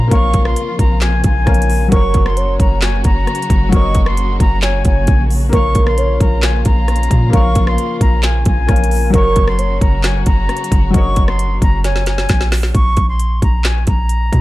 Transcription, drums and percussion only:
0.11 kick, closed hi-hat
0.34 kick, closed hi-hat
0.45 cross-stick
0.56 closed hi-hat
0.79 kick, closed hi-hat
1.01 snare, clap, closed hi-hat
1.24 kick, closed hi-hat
1.47 kick, cross-stick, closed hi-hat
1.54 closed hi-hat
1.62 closed hi-hat
1.70 open hi-hat
1.92 kick, closed hi-hat
2.14 kick, closed hi-hat
2.26 cross-stick
2.37 closed hi-hat
2.60 kick, closed hi-hat
2.82 snare, clap, closed hi-hat
3.04 kick, closed hi-hat
3.27 cross-stick, closed hi-hat
3.35 closed hi-hat
3.42 closed hi-hat
3.50 kick, closed hi-hat
3.72 kick, closed hi-hat
3.95 kick, closed hi-hat
4.06 cross-stick
4.17 closed hi-hat
4.40 kick, closed hi-hat
4.62 snare, clap, closed hi-hat
4.85 kick, closed hi-hat
5.07 kick, closed hi-hat
5.30 open hi-hat
5.53 kick, closed hi-hat
5.75 kick, closed hi-hat
5.87 cross-stick
5.98 closed hi-hat
6.20 kick, closed hi-hat
6.42 snare, clap, closed hi-hat
6.65 kick, closed hi-hat
6.88 cross-stick, closed hi-hat
6.96 closed hi-hat
7.03 closed hi-hat
7.11 kick, closed hi-hat
7.33 kick, closed hi-hat
7.55 kick, closed hi-hat
7.67 cross-stick
7.78 closed hi-hat
8.01 kick, closed hi-hat
8.23 snare, clap, closed hi-hat
8.45 kick, closed hi-hat
8.69 kick, cross-stick, closed hi-hat
8.76 closed hi-hat
8.84 closed hi-hat
8.91 open hi-hat
9.14 kick, closed hi-hat
9.36 kick, closed hi-hat
9.48 cross-stick
9.59 closed hi-hat
9.81 kick, closed hi-hat
10.03 snare, clap, closed hi-hat
10.26 kick, closed hi-hat
10.49 cross-stick, closed hi-hat
10.57 closed hi-hat
10.64 closed hi-hat
10.72 kick, closed hi-hat
10.94 kick, closed hi-hat
11.16 kick, closed hi-hat
11.28 cross-stick
11.39 closed hi-hat
11.62 kick, closed hi-hat
11.84 snare, closed hi-hat
11.96 snare
12.06 snare, closed hi-hat
12.18 snare
12.29 kick, snare, closed hi-hat
12.41 snare
12.52 snare, open hi-hat
12.63 snare
12.75 kick, closed hi-hat
12.97 kick, closed hi-hat
13.20 closed hi-hat
13.42 kick, closed hi-hat
13.64 snare, clap, closed hi-hat
13.87 kick, closed hi-hat
14.09 closed hi-hat
14.33 kick, closed hi-hat

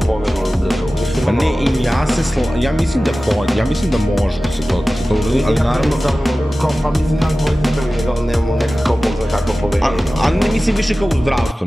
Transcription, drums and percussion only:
0.01 kick, closed hi-hat
0.28 kick, snare
0.36 closed hi-hat
0.45 open hi-hat
0.53 kick
0.70 snare, closed hi-hat
0.80 snare
0.88 closed hi-hat
0.97 open hi-hat
1.05 closed hi-hat
1.15 snare, open hi-hat
1.22 kick, closed hi-hat
1.40 kick, closed hi-hat
1.66 kick, snare
1.75 closed hi-hat
1.84 open hi-hat
1.92 kick, snare
2.09 snare, closed hi-hat
2.18 open hi-hat
2.26 snare, closed hi-hat
2.36 snare
2.44 closed hi-hat
2.61 closed hi-hat
2.79 kick, closed hi-hat
3.06 snare
3.14 closed hi-hat
3.23 open hi-hat
3.31 kick, snare
3.48 snare, closed hi-hat
3.58 snare
3.66 closed hi-hat
3.75 open hi-hat
3.83 closed hi-hat
3.92 snare, open hi-hat
4.00 closed hi-hat
4.17 kick, closed hi-hat
4.44 kick, snare
4.52 closed hi-hat
4.62 open hi-hat
4.70 kick, snare
4.87 snare, closed hi-hat
4.96 open hi-hat
5.05 snare, closed hi-hat
5.14 snare
5.22 closed hi-hat
5.25 closed hi-hat
5.27 closed hi-hat
5.30 closed hi-hat
5.32 closed hi-hat
5.35 closed hi-hat
5.37 closed hi-hat
5.39 closed hi-hat
5.56 kick, closed hi-hat
5.74 closed hi-hat
5.83 kick, snare
5.91 closed hi-hat
6.00 open hi-hat
6.08 kick, snare, closed hi-hat
6.26 snare, closed hi-hat
6.35 snare
6.52 open hi-hat
6.60 closed hi-hat
6.69 snare, open hi-hat
6.78 closed hi-hat
6.95 kick, closed hi-hat
7.22 kick, snare
7.29 closed hi-hat
7.39 open hi-hat
7.47 kick, snare
7.64 snare, closed hi-hat
7.74 open hi-hat
7.82 snare, closed hi-hat
7.91 snare
7.99 closed hi-hat
8.16 closed hi-hat
8.34 kick, closed hi-hat
8.61 snare
8.68 closed hi-hat
8.78 open hi-hat
8.86 kick, snare
9.03 snare, closed hi-hat
9.13 snare
9.21 closed hi-hat
9.30 open hi-hat
9.38 closed hi-hat
9.47 snare, open hi-hat
9.55 closed hi-hat
9.72 kick, closed hi-hat
9.99 kick, snare
10.07 closed hi-hat
10.16 open hi-hat
10.24 kick, snare
10.42 snare, closed hi-hat
10.51 open hi-hat
10.59 snare, closed hi-hat
10.68 snare
10.77 closed hi-hat
10.94 closed hi-hat
11.11 kick, closed hi-hat
11.37 kick, snare
11.46 closed hi-hat

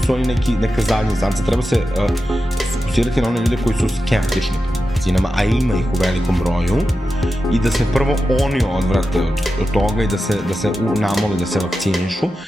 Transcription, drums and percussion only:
0.03 kick, closed hi-hat
0.24 closed hi-hat
0.37 kick
0.46 closed hi-hat
0.80 closed hi-hat
0.81 closed hi-hat
0.85 snare, closed hi-hat
0.89 closed hi-hat
1.10 closed hi-hat
1.32 closed hi-hat
1.53 kick, closed hi-hat
1.65 closed hi-hat
1.74 kick, closed hi-hat
1.96 closed hi-hat
2.08 kick
2.17 closed hi-hat
2.51 closed hi-hat
2.53 closed hi-hat
2.57 snare, closed hi-hat
2.60 closed hi-hat
2.82 closed hi-hat
2.94 kick
3.03 closed hi-hat
3.24 closed hi-hat
3.37 closed hi-hat
3.46 kick, closed hi-hat
3.67 closed hi-hat
3.80 kick
3.89 closed hi-hat
4.23 closed hi-hat
4.25 closed hi-hat
4.29 snare, closed hi-hat
4.32 closed hi-hat
4.53 closed hi-hat
4.75 closed hi-hat
4.96 kick, closed hi-hat
5.09 closed hi-hat
5.18 kick, closed hi-hat
5.39 closed hi-hat
5.52 kick
5.60 closed hi-hat
5.95 closed hi-hat
5.96 closed hi-hat
6.00 snare, closed hi-hat
6.03 closed hi-hat
6.25 closed hi-hat
6.37 kick
6.46 closed hi-hat
6.68 open hi-hat
6.80 closed hi-hat
6.89 kick, closed hi-hat
7.10 closed hi-hat
7.23 kick
7.32 closed hi-hat
7.66 closed hi-hat
7.67 closed hi-hat
7.72 snare, closed hi-hat
7.75 closed hi-hat
7.96 closed hi-hat
8.17 closed hi-hat
8.39 kick, open hi-hat
8.51 closed hi-hat
8.60 kick, closed hi-hat
8.82 closed hi-hat
8.94 kick
9.03 closed hi-hat
9.37 closed hi-hat
9.39 closed hi-hat
9.43 snare, closed hi-hat
9.46 closed hi-hat
9.67 closed hi-hat
9.80 kick
9.89 closed hi-hat
10.10 open hi-hat
10.22 closed hi-hat
10.31 closed hi-hat
10.53 closed hi-hat
10.74 closed hi-hat
10.96 open hi-hat
11.08 closed hi-hat
11.10 closed hi-hat
11.14 snare, closed hi-hat
11.17 closed hi-hat
11.39 closed hi-hat
11.60 closed hi-hat
11.73 snare
11.81 open hi-hat
11.94 snare, closed hi-hat

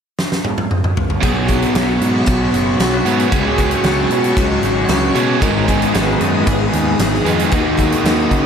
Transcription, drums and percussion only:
0.19 snare
0.32 snare
0.45 high tom
0.58 high tom
0.71 mid tom
0.84 mid tom
0.97 floor tom
1.10 floor tom
1.23 kick, closed hi-hat
1.49 kick, closed hi-hat
1.62 closed hi-hat
1.75 snare, closed hi-hat
2.02 closed hi-hat
2.28 kick, closed hi-hat
2.54 closed hi-hat
2.80 snare, closed hi-hat
3.06 closed hi-hat
3.20 closed hi-hat
3.32 kick, closed hi-hat
3.58 kick, closed hi-hat
3.71 closed hi-hat
3.84 snare, closed hi-hat
4.11 closed hi-hat
4.24 closed hi-hat
4.37 kick, closed hi-hat
4.63 closed hi-hat
4.88 snare, closed hi-hat
5.15 closed hi-hat
5.42 kick, closed hi-hat
5.68 kick, closed hi-hat
5.82 closed hi-hat
5.95 snare, closed hi-hat
6.21 closed hi-hat
6.47 kick, closed hi-hat
6.73 closed hi-hat
6.99 snare, closed hi-hat
7.14 snare
7.26 closed hi-hat
7.39 closed hi-hat
7.52 kick, closed hi-hat
7.79 kick, closed hi-hat
7.92 closed hi-hat
8.05 snare, closed hi-hat
8.31 kick, closed hi-hat

